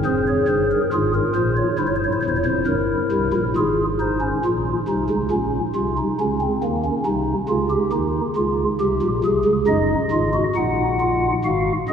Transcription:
0.05 F1 F2 G#4 C5
0.28 C#5
0.48 G1 G2 C5
0.72 A#4
0.93 G#1 G#2 F4 G#4
1.15 A#4
1.35 A#1 A#2 C5
1.57 C#5
1.78 G1 G2 E4 C5
1.87 C#5
1.96 C5
2.04 C#5
2.13 C5
2.21 E1 E2 C#5
2.29 C5
2.36 C#5
2.44 F1 F2 C5
2.66 G1 G2 A#4
3.12 C2 C3
3.33 A#1 A#2
3.56 G#1 G#2 F4 G#4
4.00 D#4 C5
4.21 C#4
4.45 A#1 A#2 F4
4.88 C2 C3 D#4
5.10 C#2 C#3
5.31 A#1 A#2 C#4
5.75 C2 C3 F4
5.98 D#4
6.20 C#2 C#3 C#4
6.42 C4
6.63 D#2 D#3 A#3
6.85 C#4
7.06 C2 C3 D#4
7.49 C#2 C#3 F4
7.71 G4
7.92 D#2 D#3 D#4
8.36 C#2 C#3 F4
8.80 C2 C3 G4
9.02 A#1 A#2
9.24 C2 C3 G#4
9.45 C#2 C#3
9.67 F#1 F#2 D#4 D#5
10.11 G#1 G#2 F4
10.34 F#4
10.56 A#1 A#2 D#4 F#5
11.00 F4
11.45 G#1 G#2 F#4 F5
11.88 F#1 F#2 G#4 D#5

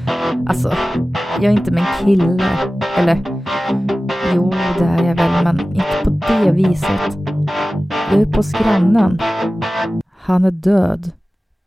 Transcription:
0.07 E2 B2 E3
0.31 E2 B2
0.51 E2 B2
0.71 E2 B2 E3
0.94 E2 B2
1.15 E2 B2 E3
1.36 E2 B2
1.57 E2 B2
1.78 C3 G3 C4
1.99 C3 G3
2.20 C3 G3
2.39 C3 G3 C4
2.61 C3 G3
2.82 C3 G3 C4
3.04 C3 G3
3.26 C3 G3
3.46 C3 G3 C4
3.69 C3 G3
3.89 C3 G3
4.10 C3 G3 C4
4.32 C3 G3
4.52 C3 G3 C4
4.75 C3 G3
4.98 C3 G3
5.18 G2 D3 G3
5.40 G2 D3
5.60 G2 D3
5.80 G2 D3 G3
6.00 G2 D3
6.22 G2 D3 G3
6.43 G2 D3
6.64 G2 D3
6.83 G2 D3 G3
7.06 G2 D3
7.28 G2 D3
7.48 G2 D3 G3
7.71 G2 D3
7.91 G2 D3 G3
8.12 G2 D3
8.34 G2 D3
8.55 A2 E3 A3
8.78 A2 E3
8.99 A2 E3
9.19 A2 E3 A3
9.41 A2 E3
9.62 A2 E3 A3
9.82 A2 E3

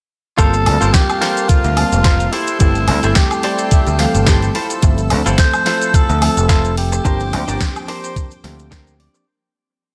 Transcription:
0.37 G1 G3 A#3 C4 F4 A4 A#4 C5 F5 A5 C6, kick, closed hi-hat, maracas
0.53 closed hi-hat, maracas
0.66 D2, muted clean electric guitar stroke, open hi-hat, high woodblock
0.81 G1 F4 A4 A#4 C5, closed hi-hat, maracas
0.93 G4, kick, snare, closed hi-hat, maracas
1.09 muted clean electric guitar stroke, closed hi-hat, high woodblock, maracas
1.21 F4 A4 A#4 C5, snare, open hi-hat
1.37 closed hi-hat, maracas
1.49 F4, muted picked electric bass stroke, kick, closed hi-hat, maracas
1.64 D2, closed hi-hat, maracas
1.77 G3 A#3 C4 F4 A5, open hi-hat, high woodblock
1.92 F1, closed hi-hat, maracas
2.04 F4 A4 A#4 C5, kick, snare, closed hi-hat, maracas
2.20 closed hi-hat, maracas
2.32 E4 G4 A4 C5 G5, open hi-hat
2.47 closed hi-hat, maracas
2.59 G1 G3 A3 C4 E4 A4, kick, closed hi-hat, maracas
2.75 closed hi-hat, maracas
2.88 D2, muted clean electric guitar stroke, open hi-hat, high woodblock
3.03 G1 E4 G4 A4 C5, closed hi-hat, maracas
3.15 G4, kick, snare, closed hi-hat, maracas
3.31 muted clean electric guitar stroke, closed hi-hat, high woodblock, maracas
3.43 E4 G4 A4 C5 D5, open hi-hat
3.58 closed hi-hat, maracas
3.71 E5, kick, closed hi-hat, maracas
3.87 D2, closed hi-hat, maracas
3.99 E3 G3 A3 C4 A4 F5, snare, open hi-hat
4.15 G1, closed hi-hat, maracas
4.26 E4 G4 A4 C5 G5, kick, snare, closed hi-hat, maracas
4.42 closed hi-hat, maracas
4.55 E4 F4 A4 C5 A5 E6, open hi-hat
4.70 closed hi-hat, maracas
4.82 G1 F3 A3 C4 A4 E5, kick, closed hi-hat, maracas
4.98 closed hi-hat, maracas
5.10 D2, muted clean electric guitar stroke, open hi-hat, high woodblock
5.26 G1 E4 F4 A4 C5, closed hi-hat, maracas
5.38 C5, kick, snare, closed hi-hat, maracas
5.53 muted clean electric guitar stroke, closed hi-hat, high woodblock, maracas
5.66 E4 F4 A4 C5, snare, open hi-hat
5.82 closed hi-hat, maracas
5.94 A4, muted picked electric bass stroke, kick, closed hi-hat, maracas
6.10 D2, closed hi-hat, maracas
6.21 F3 A3 C4 A4 E5, open hi-hat, high woodblock
6.37 F1, closed hi-hat, maracas
6.49 E4 F4 A4 C5, kick, snare, closed hi-hat, maracas
6.65 closed hi-hat, maracas
6.77 G4, open hi-hat
6.92 muted clean electric guitar stroke, closed hi-hat, maracas
7.04 G1 F3 A#3 C4 D4 G4 A#4 C5 G5 D6, kick, closed hi-hat, maracas
7.20 closed hi-hat, maracas
7.33 D2, muted clean electric guitar stroke, open hi-hat, high woodblock
7.48 G1 D4 G4 A#4 D5, closed hi-hat, maracas
7.61 kick, snare, closed hi-hat, maracas
7.76 muted clean electric guitar stroke, closed hi-hat, high woodblock, maracas
7.88 D4 G4 A#4 C5, open hi-hat
8.04 closed hi-hat, maracas
8.16 kick, closed hi-hat, maracas
8.31 closed hi-hat, maracas
8.43 D2 F3 A#3 C4 D4 G4, snare, open hi-hat
8.59 closed hi-hat, maracas
8.71 D4 G4 A#4 C5 G5, kick, snare, closed hi-hat, maracas
8.87 closed hi-hat, maracas
9.00 D5, open hi-hat
9.14 muted clean electric guitar stroke, closed hi-hat, maracas

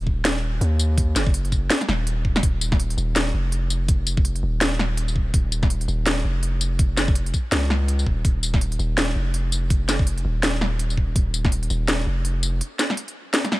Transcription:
Already playing: D#1
0.07 kick
0.25 snare, closed hi-hat
0.61 D#2, closed hi-hat
0.79 tambourine
0.98 kick, closed hi-hat
1.16 F#1, snare, closed hi-hat, tambourine
1.27 kick
1.34 closed hi-hat
1.45 closed hi-hat
1.52 kick, tambourine
1.70 snare, closed hi-hat
1.81 snare, closed hi-hat
1.89 D#1, snare
2.07 closed hi-hat
2.25 kick
2.36 snare
2.43 D#1, kick, closed hi-hat
2.61 tambourine
2.72 kick, snare
2.80 closed hi-hat
2.90 closed hi-hat
2.98 D#1, tambourine
3.16 snare, closed hi-hat
3.34 F1
3.52 closed hi-hat
3.70 tambourine
3.88 kick, closed hi-hat
4.07 tambourine
4.17 kick
4.25 closed hi-hat
4.36 closed hi-hat
4.43 D#1
4.61 snare, closed hi-hat
4.79 snare
4.97 closed hi-hat
5.08 tambourine
5.16 kick
5.34 D#1, kick, closed hi-hat
5.52 tambourine
5.63 kick, snare
5.70 closed hi-hat
5.81 closed hi-hat
5.88 D#1, tambourine
6.06 snare, closed hi-hat
6.25 F1
6.43 closed hi-hat
6.61 tambourine
6.79 kick, closed hi-hat
6.97 snare, tambourine
7.08 kick
7.15 closed hi-hat
7.26 closed hi-hat
7.34 kick, tambourine
7.52 C#2, snare, closed hi-hat
7.70 snare
7.88 closed hi-hat
7.99 tambourine
8.06 D#1, kick
8.25 D#1, kick, closed hi-hat
8.43 tambourine
8.54 kick, snare
8.61 closed hi-hat
8.72 closed hi-hat
8.79 D#1, tambourine
8.98 snare, closed hi-hat
9.16 F1
9.34 closed hi-hat
9.52 tambourine
9.70 kick, closed hi-hat
9.89 snare, tambourine
9.99 kick
10.07 closed hi-hat
10.18 closed hi-hat
10.25 D#1
10.43 snare, closed hi-hat
10.61 snare
10.79 closed hi-hat
10.90 tambourine
10.97 kick
11.16 D#1, kick, closed hi-hat
11.34 tambourine
11.45 kick, snare
11.52 closed hi-hat
11.63 closed hi-hat
11.70 D#1, tambourine
11.88 snare, closed hi-hat
12.06 F1
12.25 closed hi-hat
12.43 tambourine
12.61 closed hi-hat
12.79 snare, closed hi-hat, tambourine
12.90 snare
12.97 closed hi-hat
13.08 closed hi-hat
13.34 snare, closed hi-hat
13.44 snare, closed hi-hat
13.52 snare

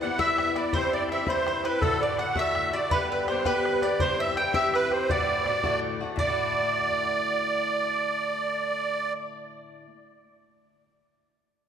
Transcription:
0.01 G2 E3 B3 E4 F#5, bodhran
0.18 G2 E3 B3 E4 E5, bodhran
0.38 bodhran
0.55 E3 B3 E4 D5, bodhran
0.73 G2 E3 C4 E4 C5, bodhran
0.82 bodhran
0.93 D5
1.09 G2 E3 C4 E5, bodhran
1.13 E4
1.27 G2 E3 C4 E4 C5, bodhran
1.47 C5, bodhran
1.64 E3 C4 E4 B4, bodhran
1.81 A2 D3 A3 F#4 A4, bodhran
1.92 bodhran
2.01 D5
2.19 A2 D3 A3 F#4 F#5, bodhran
2.35 A2 D3 A3 F#4 E5, bodhran
2.55 bodhran
2.73 D3 A3 F#4 D5, bodhran
2.91 G2 D3 B3 G4 B4, bodhran
3.11 B4
3.27 G2 D3 B3 C5, bodhran
3.32 G4
3.45 G2 D3 B3 G4 B4, bodhran
3.65 bodhran
3.82 D3 B3 G4 D5, bodhran
4.00 G2 E3 C4 G4 C5, bodhran
4.10 bodhran
4.20 E5
4.37 G2 E3 C4 G4 G5, bodhran
4.54 G2 E3 C4 G4 E5, bodhran
4.74 B4, bodhran
4.91 E3 C4 G4 C5, bodhran
5.09 A2 D3 A3 F#4 D5, bodhran
5.19 bodhran
5.46 A2 D3 A3 F#4, bodhran
5.64 A2 D3 A3 F#4, bodhran
6.01 D3 A3 F#4
6.16 A2 D5, bodhran
6.21 D3
6.26 A3 F#4

